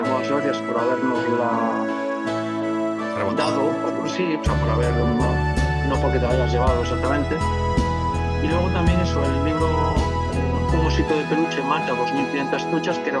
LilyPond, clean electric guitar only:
\new Staff \with { instrumentName = "Clean electric guitar" } { \time 6/8 \key a \major \tempo 4. = 54 a,8 e'8 a8 e'8 cis'8 e'8 | a,8 e'8 a8 e'8 cis'8 e'8 | d8 fis'8 a8 fis'8 d'8 fis'8 | e,8 gis'8 gis8 gis'8 b8 gis'8 |
e,8 gis'8 gis8 gis'8 b8 gis'8 | e,8 gis'8 gis8 gis'8 b8 gis'8 | }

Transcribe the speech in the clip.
damos las gracias por habernos la dado, sí, o sea, por haber, no, no porque te la hayas llevado exactamente, y luego también eso, el libro eh, Un osito de peluche mata 2.500 truchas, que era